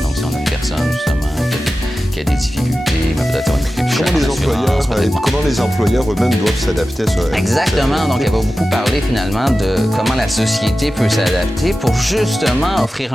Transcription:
Already playing: B1
0.02 closed hi-hat, shaker
0.17 B2 A3 B3 D4 F#4, open hi-hat, shaker
0.32 F#5, closed hi-hat, shaker
0.47 B1, kick, snare, clap, closed hi-hat, shaker
0.62 A3 B3 D4 F#4, closed hi-hat, shaker
0.77 B2 D5, open hi-hat, shaker
0.92 closed hi-hat, shaker
1.07 B1 A3 B3 D4 F#4, kick, closed hi-hat, shaker
1.22 closed hi-hat, shaker
1.37 B2 D5, open hi-hat, shaker
1.52 A3 B3 D4 F#4, clap, closed hi-hat, shaker
1.67 E1, kick, snare, clap, closed hi-hat, shaker
1.82 A3 B3 D4 F#4, closed hi-hat, shaker
1.97 F#1, open hi-hat, shaker
2.12 closed hi-hat, shaker
2.27 B1 A3 B3 D4 F#4 F#5, kick, closed hi-hat, shaker
2.42 closed hi-hat, shaker
2.57 B2 A3 B3 D4 F#4, open hi-hat, shaker
2.72 F#5, closed hi-hat, shaker
2.87 B1, kick, snare, clap, closed hi-hat, shaker
3.02 A3 B3 D4 F#4, closed hi-hat, shaker
3.17 B2 E5, open hi-hat, shaker
3.32 closed hi-hat, shaker
3.47 B1 A3 B3 D4 F#4, kick, closed hi-hat, shaker
3.62 closed hi-hat, shaker
3.77 B2 F#5, open hi-hat, shaker
3.92 A3 B3 D4 F#4, clap, closed hi-hat, shaker
4.07 B1, kick, snare, clap, closed hi-hat, shaker
4.22 A3 B3 D4 F#4, closed hi-hat, shaker
4.37 C#2, open hi-hat, shaker
4.52 closed hi-hat, shaker
4.67 F#1 A3 C#4 E4 F#4 F#5, kick, closed hi-hat, shaker
4.82 closed hi-hat, shaker
4.97 F#2 A3 C#4 E4 F#4, open hi-hat, shaker
5.12 A5, closed hi-hat, shaker
5.27 F#1, kick, snare, clap, closed hi-hat, shaker
5.42 A3 C#4 E4 A4, closed hi-hat, shaker
5.57 F#2 F#5, open hi-hat, shaker
5.72 closed hi-hat, shaker
5.87 F#1 A3 C#4 E4 A4, kick, closed hi-hat, shaker
6.02 closed hi-hat, shaker
6.17 F#2 F#5, open hi-hat, shaker
6.32 A3 C#4 E4 A4, clap, closed hi-hat, shaker
6.47 B1, kick, snare, clap, closed hi-hat, shaker
6.62 A3 C#4 E4 F#4, closed hi-hat, shaker
6.77 C#2, open hi-hat, shaker
6.92 closed hi-hat, shaker
7.07 F#1 A3 C#4 E4 F#4 E5, kick, closed hi-hat, shaker
7.22 closed hi-hat, shaker
7.37 F#2 A3 C#4 E4 F#4, open hi-hat, shaker
7.52 A5, closed hi-hat, shaker
7.67 F#1, kick, snare, clap, closed hi-hat, shaker
7.82 A3 C#4 E4 A4, closed hi-hat, shaker
7.97 F#2 F#5, open hi-hat, shaker
8.12 closed hi-hat, shaker
8.27 F#1 A3 C#4 E4 F#4, kick, closed hi-hat, shaker
8.42 closed hi-hat, shaker
8.57 F#2 F#5, open hi-hat, shaker
8.72 A3 C#4 E4 F#4, clap, closed hi-hat, shaker
8.87 F#1, kick, snare, clap, closed hi-hat, shaker
9.02 A3 C#4 E4 F#4, closed hi-hat, shaker
9.17 E1, open hi-hat, shaker
9.32 closed hi-hat, shaker
9.47 A1 E3 A3 C#4 E4 A4 E5, kick, closed hi-hat, shaker
9.62 closed hi-hat, shaker
9.77 A2 A3 C#4 E4 A4, open hi-hat, shaker
9.92 A5, closed hi-hat, shaker
10.07 A1, kick, snare, clap, closed hi-hat, shaker
10.22 A3 C#4 E4 A4, closed hi-hat, shaker
10.37 A2 E5, open hi-hat, shaker
10.52 closed hi-hat, shaker
10.67 A1 A3 C#4 E4 A4, kick, closed hi-hat, shaker
10.82 closed hi-hat, shaker
10.97 A2 E5, open hi-hat, shaker
11.12 A3 C#4 E4 A4, clap, closed hi-hat, shaker
11.27 F#1, kick, snare, clap, closed hi-hat, shaker
11.42 A3 C#4 E4 F#4, closed hi-hat, shaker
11.57 E1, open hi-hat, shaker
11.72 closed hi-hat, shaker
11.87 A1 A3 C#4 E4 A4 F#5, kick, closed hi-hat, shaker
12.02 closed hi-hat, shaker
12.17 A2 A3 C#4 E4 A4, open hi-hat, shaker
12.32 F#5, closed hi-hat, shaker
12.47 A1, kick, snare, clap, closed hi-hat, shaker
12.62 A3 C#4 E4 G4, closed hi-hat, shaker
12.77 A2 E5, open hi-hat, shaker

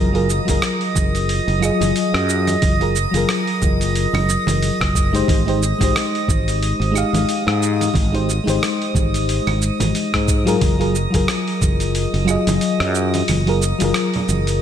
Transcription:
Already playing: F#1 G#4 A#4 D#5 D#6
0.13 F#3 F4 G#4 A#4, open hi-hat
0.30 cabasa
0.45 F#1 F#3 F4 G#4, kick, open hi-hat, muted conga, cabasa
0.51 A#4
0.62 cross-stick, open hi-hat, cabasa
0.81 open hi-hat
0.95 F#1, kick, high conga, cabasa
1.15 open hi-hat, cabasa
1.29 open hi-hat, cabasa
1.47 F#1, open hi-hat
1.60 F#3 F4 G#4, cabasa, claves
1.65 D#5
1.81 F#1, open hi-hat, muted conga, high conga, cabasa
1.96 open hi-hat, cabasa
2.14 F#2, cross-stick, open hi-hat
2.29 cabasa
2.47 open hi-hat, muted conga, cabasa
2.62 F#1, kick, open hi-hat, high conga, cabasa
2.80 F#3 F4 G#4 A#4, open hi-hat, muted conga
2.96 cabasa
3.11 F#1 F#3 F4, open hi-hat, muted conga, cabasa
3.15 G#4 A#4
3.29 cross-stick, open hi-hat, cabasa
3.47 open hi-hat
3.62 F#1, kick, high conga, cabasa
3.81 open hi-hat, cabasa
3.95 open hi-hat, cabasa
4.13 F#1, open hi-hat, muted conga, low conga, claves
4.29 muted conga, cabasa
4.47 F#1, open hi-hat, high conga, low conga, cabasa
4.62 open hi-hat, cabasa
4.81 F#1, kick, cross-stick, open hi-hat
4.95 kick, cabasa
5.13 G#3 D#4 G4 C5, open hi-hat, cabasa
5.28 G#1, kick, open hi-hat, high conga, cabasa
5.46 G#3 D#4 G4 C5, open hi-hat
5.63 cabasa
5.78 G#1 G#3 D#4 G4, kick, open hi-hat, muted conga, cabasa
5.84 C5
5.96 cross-stick, open hi-hat, cabasa
6.15 open hi-hat
6.28 G#1, kick, high conga, cabasa
6.48 open hi-hat, cabasa
6.63 open hi-hat, cabasa
6.80 G#1, open hi-hat
6.92 G#3 D#4 G4, claves
6.96 F5, cabasa
7.13 G#1, open hi-hat, muted conga, high conga, cabasa
7.29 open hi-hat, cabasa
7.47 G#2, cross-stick, open hi-hat
7.63 cabasa
7.81 open hi-hat, muted conga, cabasa
7.94 G#1, kick, open hi-hat, high conga, cabasa
8.12 G#3 D#4 G4 C5, open hi-hat, muted conga
8.30 cabasa
8.44 G#1 G#3 D#4 G4, muted conga
8.48 C5, open hi-hat, cabasa
8.63 cross-stick, open hi-hat, cabasa
8.82 open hi-hat
8.95 G#1, kick, high conga, cabasa
9.14 open hi-hat, cabasa
9.29 open hi-hat, cabasa
9.47 G#1, open hi-hat, muted conga, low conga, claves
9.62 cabasa
9.80 G#1, open hi-hat, high conga, low conga, cabasa
9.95 open hi-hat, cabasa
10.14 G#2, kick, cross-stick, open hi-hat
10.28 kick, cabasa
10.45 F#3 F4 G#4 A#4, open hi-hat, cabasa
10.61 F#1, kick, open hi-hat, high conga, cabasa
10.78 F#3 F4 G#4 A#4, open hi-hat
10.95 cabasa
11.10 F#1 F#3 F4 G#4, kick, open hi-hat
11.14 A#4, muted conga, cabasa
11.28 cross-stick, open hi-hat, cabasa
11.48 open hi-hat
11.62 F#1, kick, high conga, cabasa
11.80 open hi-hat, cabasa
11.95 open hi-hat, cabasa
12.14 F#1, open hi-hat
12.25 F#3 F4 G#4, cabasa, claves
12.31 D#5
12.47 F#1, open hi-hat, muted conga, high conga, cabasa
12.61 open hi-hat, cabasa
12.80 F#2, cross-stick, open hi-hat
12.95 cabasa
13.14 open hi-hat, muted conga, cabasa
13.28 F#1, open hi-hat, high conga, cabasa, claves
13.46 F#3 F4 G#4 A#4, open hi-hat, muted conga
13.62 cabasa
13.79 F#1 F#3 F4 G#4, open hi-hat, muted conga, cabasa
13.84 A#4
13.94 cross-stick, open hi-hat, cabasa
14.14 open hi-hat, low conga
14.28 F#1, high conga, cabasa
14.47 open hi-hat, cabasa

